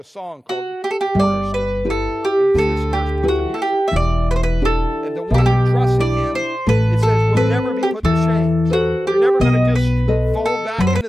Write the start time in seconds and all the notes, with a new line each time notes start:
0.49 F#4
0.84 G4
0.91 A4
1.01 G4
1.15 G1 G3
1.20 D5
1.54 B4
1.85 E4 G4 B4
1.90 A4
2.25 G4
2.54 D2 D3
2.58 A4
2.93 G4
3.24 E4 G4 B4
3.28 F#4
3.54 A4
3.62 G4
3.88 E3 E5
3.93 E1 D5
4.31 B4
4.36 C5
4.43 B4
4.62 D4 E4 G4 A4
5.30 B1 B2
5.34 G4 A4
5.46 G4
5.99 D4 E4 G4 D5
6.35 C5
6.66 A1 A3 B4
7.03 A4
7.35 C4 A4 B4
7.83 G4
8.03 E2 E3 A4
8.70 F#4 A4 B4 C5
9.07 G4
9.40 B1 B3 D#5
9.76 B4
10.08 A4 B4 D#5
10.46 A4
10.78 F#2 F#3 B4
10.87 C5
10.96 B4